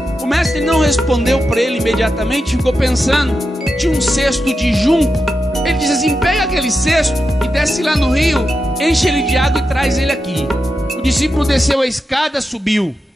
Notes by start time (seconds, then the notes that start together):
Already playing: F#3 B3 C#4 E4 B4 E5
0.06 G#1, cabasa
0.19 cabasa
0.33 C#2, cabasa
0.45 B4, kick, cabasa
0.56 F#3 B3 D#4
0.61 E4 G#4, cabasa
0.72 C#2, cabasa, claves
0.86 kick, cabasa
0.99 cross-stick, cabasa
1.14 cabasa
1.20 D#5
1.24 B1 F#3 B3 D#4 E4 G#4 C#5, cabasa
1.40 C#2, cabasa
1.52 cabasa, claves
1.68 cabasa
1.78 F#3 B3 D#4 E4 G#4, kick, cabasa
1.91 B1 F#3 B3 D#4, cross-stick, cabasa
1.95 E4 B4
2.07 cabasa
2.20 G#1, cabasa
2.33 cabasa, claves
2.47 C#2, cabasa
2.59 kick, cabasa
2.72 C#2 F#3 B3 D#4 E4 G#4, cabasa
2.87 cabasa
2.99 F#3 B3 D#4 E4 G#4, kick, cabasa
3.13 cross-stick, cabasa, claves
3.26 F#3 B3 D#4 E4 G#4, cabasa
3.40 cabasa
3.55 cabasa
3.61 C#5
3.66 B1 B4, kick, cabasa, claves
3.82 cabasa
3.92 F#3 B3 C#4 D#4 A#4, kick, cabasa
4.05 F#1 F#3 B3 C#4, cross-stick, cabasa
4.09 D#4 C#5
4.21 cabasa
4.34 F#1, cabasa
4.47 D#5, cabasa, claves
4.61 B1, cabasa
4.74 D#5, kick, cabasa
4.85 F#3 B3 C#4, cabasa
4.90 D#4 A#4
5.00 B1, cabasa
5.15 kick, cabasa
5.28 cross-stick, cabasa, claves
5.42 cabasa
5.53 F#1 F#3 B3 C#4 D#4 A#4 F#5, cabasa
5.68 B1, cabasa
5.82 F#5, cabasa
5.96 cabasa
6.06 F#3 B3 C#4 D#4 A#4, kick, cabasa, claves
6.19 F#1 F#3 B3 C#4, cross-stick, cabasa
6.24 D#4 C#5
6.35 cabasa
6.49 F#1, cabasa
6.62 cabasa
6.75 B1, cabasa
6.88 D#5, kick, cabasa, claves
7.00 B1 F#3 B3 C#4, cabasa
7.04 D#4 A#4
7.15 cabasa
7.29 kick, cabasa
7.41 cross-stick, cabasa
7.56 cabasa
7.67 F#3 B3 D#4 E4 G#4, cabasa, claves
7.83 cabasa
7.95 C#2 D#5, kick, cabasa
8.10 cabasa
8.20 F#3 B3 D#4 E4 G#4, kick, cabasa
8.33 B1 F#3 B3 D#4, cross-stick, cabasa
8.38 E4 B4
8.48 F#5, cabasa, claves
8.63 G#1, cabasa
8.76 cabasa
8.90 C#2, cabasa
9.02 F#5, kick, cabasa
9.14 F#3 B3 D#4, cabasa
9.18 E4 G#4
9.29 C#2, cabasa, claves
9.43 kick, cabasa
9.56 cross-stick, cabasa
9.71 cabasa
9.81 B1 F#3 B3 D#4 E4 G#4 C#5, cabasa
9.97 C#2, cabasa
10.09 cabasa, claves
10.24 cabasa
10.34 F#3 B3 D#4 E4 G#4, kick, cabasa
10.47 B1 F#3 B3 D#4, cross-stick, cabasa
10.52 E4 B4
10.64 cabasa
10.77 G#1, cabasa
10.90 cabasa, claves
11.03 C#2, cabasa
11.16 kick, cabasa
11.28 C#2 F#3 B3 D#4, cabasa
11.32 E4 G#4
11.44 cabasa
11.57 kick, cabasa
11.71 cross-stick, cabasa, claves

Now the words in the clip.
O mestre não respondeu para ele imediatamente, ficou pensando. Tinha um cesto de junco. Ele disse assim: pega aquele cesto e desce lá no rio, enche ele de água e traz ele aqui. O discípulo desceu a escada, subiu.